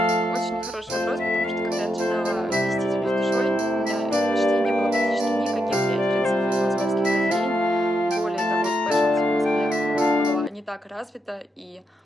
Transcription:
Already playing: F3 A3 C4 F4 A4 F5
0.09 tambourine
0.35 tambourine
0.63 tambourine
0.87 F2 A3 C4 F4 C5, tambourine
0.91 F2
1.18 E5
1.44 A3 F4 F5
1.71 D5, tambourine
1.96 A3 F4 C5, tambourine
2.25 C5, tambourine
2.49 C3 G3 C4 E4 G4 E5, tambourine
2.78 D5
3.02 G3 C4 E4 G4 C5
3.32 tambourine
3.58 A3, tambourine
3.85 E5, tambourine
4.09 G2 A#3 D4 G4 D5, tambourine
4.64 A#3 D4 G5
4.92 E5, tambourine
5.18 A#3 D4 D5, tambourine
5.44 A3 D5, tambourine
5.68 C3 G3 C4 F4 G4 F5
5.73 F4, tambourine
5.97 D5
6.22 G3 C4 F4 G4 C5
6.26 F4
6.52 tambourine
6.75 G3 C4 E4 G4 D5, tambourine
7.04 E5, tambourine
7.28 F3 A3 C4 F4 A4 F5, tambourine
7.32 F4
8.11 G5, tambourine
8.38 A3 F4 A5, tambourine
8.64 A#5, tambourine
8.88 D3 A3 D4 F4 A4 A5, tambourine
9.17 F5
9.44 G5
9.71 E5, tambourine
9.95 A3 D4 F4 A4, tambourine
10.00 F5
10.25 tambourine

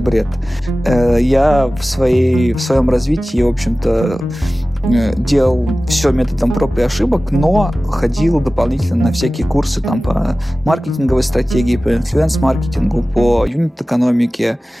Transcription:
Already playing: G#3
0.04 F1 F2
0.25 F2
0.46 F2
0.67 F3
0.88 D#3
1.09 F1 F2
1.29 F2
1.50 G#3
1.61 G1
1.71 F2
1.92 F2
2.13 F2
2.34 F3
2.45 C2
2.54 D#3
2.75 F1 F2
2.96 F2
3.17 G#3
3.38 F1 F2
3.59 F2
3.79 F2
4.00 F3
4.21 D#3
4.42 F1 F2
4.63 F2
4.84 G#3
4.95 C2
5.04 F2
5.20 F1
5.25 F2
5.46 C2 F2
5.67 F3
5.88 D#3
6.08 F1 F2
6.29 F2
6.50 G#3
6.71 F1 F2
6.92 F2
7.13 F2
7.34 F3
7.54 D#3
7.75 F1 F2
7.96 F2
8.17 G#3
8.28 G1
8.38 F2
8.59 F2
8.79 F2
9.00 F3
9.11 C2
9.21 D#3
9.42 F1 F2
9.63 F2
9.84 G#3
10.04 F1 F2
10.25 F2
10.46 F2
10.67 F3
10.88 D#3
11.09 F1 F2
11.29 F2
11.50 G#3
11.61 C2
11.71 F2
11.87 F1
11.92 F2
12.13 C2 F2
12.34 F3
12.54 D#3
12.75 F1 F2
12.96 F2
13.17 G#3
13.38 F1 F2

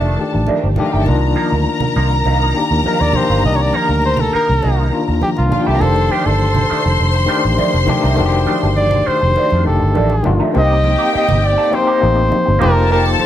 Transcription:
Already playing: F1 D#3 A3 D4 F4 G4 A4 A5
0.02 muted conga
0.17 D#3 A3 D4 G4, muted clean electric guitar stroke
0.33 A1, muted clean electric guitar stroke
0.47 D#3 A3 D4, muted fingered electric bass stroke, muted conga, high conga
0.55 A#3 A#4
0.62 G1 C4 C5
0.70 D4 D5
0.76 D#3 A3 D4 D#4 G4 D#5, muted clean electric guitar stroke, high conga, low conga
0.85 F4 F5
0.92 G1 D#3 A3 D#4 G4 G5
1.00 A4 A5
1.06 C2 D#3 A#3 D4 F4 A#4 A#5, muted conga, low conga
1.35 F3 A#3 D#4, high conga
1.52 D2
1.80 muted clean electric guitar stroke, muted conga, low conga
1.96 C2 F3 A#3 D#4
2.12 muted clean electric guitar stroke
2.25 C2 F3 A#3 D#4, muted conga
2.54 D#3 A#3 D4 G4, muted clean electric guitar stroke
2.71 D#2, muted clean electric guitar stroke
2.84 F3 A#3 D#4 A#4, muted fingered electric bass stroke, muted conga, high conga
2.99 D#2 D5, muted conga
3.13 D#3 A#3 D4 G4 C5, muted clean electric guitar stroke, high conga, low conga
3.30 G1 F3 A#3 F4
3.43 C2 D#3 A#3 D4 G4 D#5, low conga
3.56 C#5, muted conga
3.62 D5
3.73 F3 A#3 D#4 A#4, high conga
3.89 D2
4.02 C5, muted conga
4.17 A4, muted clean electric guitar stroke, muted conga, low conga
4.33 F3 A#3 D#4 A#4, muted fingered electric bass stroke
4.48 C2, muted clean electric guitar stroke
4.62 C2 F3 A#3 D#4, muted conga
4.90 D#3 A#3 D4 F4, muted clean electric guitar stroke
5.08 D#2, muted clean electric guitar stroke
5.21 G4, muted clean electric guitar stroke, muted fingered electric bass stroke, high conga
5.36 C2 F4, muted clean electric guitar stroke, muted conga
5.49 D#3 A#3 D4 F4 F5, high conga, low conga
5.59 G4 G5
5.66 C2 F3 A#3 F4 G4 A4 A5
5.74 A#4 A#5
5.79 F1 D#3 A3 D4 G4 A4 C5 C6, muted conga, low conga
5.96 muted conga
6.11 D#3 A3 D4 G4, high conga
6.26 G1 A4
6.40 muted conga
6.55 muted clean electric guitar stroke, muted conga, low conga
6.70 D#3 A3 D4, muted fingered electric bass stroke
6.85 F1, muted clean electric guitar stroke
6.99 F1, muted clean electric guitar stroke
7.14 muted clean electric guitar stroke, muted conga
7.26 D#3 A3 D4 G4
7.30 D4
7.44 A1, muted clean electric guitar stroke
7.58 D#3 A3 D4, muted fingered electric bass stroke, muted conga, high conga
7.74 F1
7.86 D#3 A3 D4 G4, muted clean electric guitar stroke, high conga, low conga
8.03 C2 D#3 A3 D#4
8.15 F1 D#3 A3 D4 F#4, low conga
8.26 G4
8.32 muted conga
8.47 D#3 A3 D4, high conga
8.63 G1
8.77 D5, muted conga, high conga
8.91 muted clean electric guitar stroke, muted conga, low conga
9.06 D#3 A3 D4 C5, muted fingered electric bass stroke
9.22 F1, muted clean electric guitar stroke
9.36 D#3 A3 D4, muted conga
9.50 F2, muted conga
9.64 F1 D#3 A3 D4 G4 A4, muted clean electric guitar stroke
9.81 G1, muted clean electric guitar stroke
9.95 A1 D#3 A3 D4, high conga
10.10 muted conga
10.23 G1 D#3 A3 D4 F4, muted clean electric guitar stroke, high conga, low conga
10.40 D#3 A3 D#4
10.53 C2 A#3 C4 D4 D#4 G4 C5 G5, muted conga
10.58 D#4 D#5
10.84 muted clean electric guitar stroke, high conga
10.99 A#3 D#4 G4
11.13 A#3 D#4 G4 D#5, muted fingered electric bass stroke
11.29 G1, muted conga, low conga
11.43 D5, muted clean electric guitar stroke
11.58 A#3 D#4 A4
11.71 A#3 C4 D#4 G4 C5, muted clean electric guitar stroke, muted conga
11.87 A#3 D#4 G4
12.01 A1 A#3 C4 D#4 G4 D#5, muted clean electric guitar stroke
12.17 muted clean electric guitar stroke
12.32 muted clean electric guitar stroke, muted fingered electric bass stroke, high conga
12.46 G1, muted clean electric guitar stroke
12.59 F1 A#3 D#4 F4 G4 A4 A#4 C5 A5, high conga, low conga
12.75 muted clean electric guitar stroke
12.90 A#3 D#4 G4 A#4
13.06 muted conga
13.19 C5, muted clean electric guitar stroke, high conga

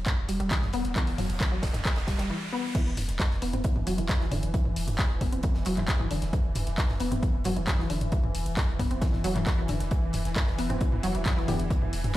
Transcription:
Already playing: riser
0.06 kick, clap, closed hi-hat, mid tom
0.18 E1
0.28 E1 G3, closed hi-hat, open hi-hat
0.40 E1 G3, closed hi-hat
0.50 E3, kick, snare, clap, closed hi-hat
0.62 E1, snare, mid tom
0.73 E1 B3, closed hi-hat, open hi-hat
0.85 E1, closed hi-hat
0.96 E3, kick, clap, closed hi-hat
1.07 E1, open hi-hat
1.18 E1 F#3, mid tom, open hi-hat
1.29 E1, closed hi-hat
1.40 E3, kick, snare, clap, closed hi-hat
1.52 E1 F#3
1.63 E1, kick, snare, closed hi-hat, open hi-hat
1.73 E1, snare, closed hi-hat, mid tom
1.85 kick, snare, clap, closed hi-hat
1.96 E1, snare, closed hi-hat
2.07 E1 G3, kick, snare, closed hi-hat, open hi-hat
2.18 E1 G3, snare, closed hi-hat
2.30 E3
2.53 B3
2.75 E3, kick, closed hi-hat, crash
2.86 E1
2.97 E1, closed hi-hat, mid tom, open hi-hat
3.08 E1, snare, closed hi-hat
3.20 kick, snare, clap, closed hi-hat, mid tom
3.31 E1, snare
3.42 E1 B3, closed hi-hat, open hi-hat
3.53 E1 C4, closed hi-hat, mid tom
3.64 E3, kick, closed hi-hat
3.76 E1, mid tom
3.87 E1 F#3, closed hi-hat, open hi-hat
3.98 E1 E3, closed hi-hat
4.09 kick, snare, clap, closed hi-hat, mid tom
4.20 E1 E3, snare
4.31 E1 D3, closed hi-hat, mid tom, open hi-hat
4.43 E1, closed hi-hat
4.54 E3, kick, closed hi-hat
4.65 E1, mid tom
4.76 E1, open hi-hat
4.88 E1, closed hi-hat, mid tom
4.99 kick, snare, clap, closed hi-hat
5.10 E1
5.21 E1 B3, kick, closed hi-hat, mid tom, open hi-hat
5.32 E1 C4, closed hi-hat
5.43 E3, kick, closed hi-hat, mid tom
5.54 E1, snare
5.65 E1 F#3, closed hi-hat, open hi-hat
5.77 E1 E3, clap, closed hi-hat, mid tom
5.88 kick, snare, clap, closed hi-hat
6.00 E1 E3, mid tom
6.11 E1 D3, closed hi-hat, open hi-hat
6.22 E1, snare, closed hi-hat
6.33 E3, kick, closed hi-hat, mid tom
6.44 E1
6.55 E1, closed hi-hat, mid tom, open hi-hat
6.65 E1, snare, closed hi-hat
6.78 kick, snare, clap, closed hi-hat
6.89 E1, snare, mid tom
7.00 E1 B3, closed hi-hat, open hi-hat
7.12 E1 C4, closed hi-hat, mid tom
7.23 E3, kick, closed hi-hat
7.34 E1
7.44 E1 F#3, closed hi-hat, mid tom, open hi-hat
7.56 E1 E3, closed hi-hat
7.67 kick, snare, clap, closed hi-hat, mid tom
7.79 E1 E3, snare
7.90 E1 D3, closed hi-hat, open hi-hat
8.01 E1, closed hi-hat, mid tom
8.12 E3, kick, closed hi-hat
8.24 E1, mid tom
8.35 E1, open hi-hat
8.46 E1, closed hi-hat
8.57 kick, snare, clap, closed hi-hat, mid tom
8.68 E1
8.79 E1 B3, kick, closed hi-hat, mid tom, open hi-hat
8.91 E1 C4, closed hi-hat
9.01 E3, kick, snare, closed hi-hat
9.13 E1, snare, mid tom
9.24 E1 F#3, closed hi-hat, open hi-hat
9.36 E1 E3, clap, closed hi-hat, mid tom
9.46 kick, snare, clap, closed hi-hat
9.58 E1 E3
9.68 E1 D3, closed hi-hat, mid tom, open hi-hat
9.80 E1, snare, closed hi-hat
9.91 E3, kick, closed hi-hat
10.03 E1
10.13 E1, closed hi-hat, mid tom, open hi-hat
10.25 E1, snare, closed hi-hat
10.36 kick, snare, clap, closed hi-hat, mid tom
10.47 E1, snare
10.58 E1 B3, closed hi-hat, open hi-hat
10.70 E1 C4, closed hi-hat, mid tom
10.81 E3, kick, closed hi-hat
10.92 E1, mid tom
11.03 E1 F#3, closed hi-hat, open hi-hat
11.15 E1 E3, closed hi-hat
11.25 kick, snare, clap, closed hi-hat, mid tom
11.37 E1 E3, snare
11.48 E1 D3 E3 B3 G4, closed hi-hat, mid tom, open hi-hat
11.59 E1, closed hi-hat
11.70 E3, kick, closed hi-hat
11.82 E1, mid tom
11.93 E1, open hi-hat
12.04 E1, closed hi-hat, mid tom

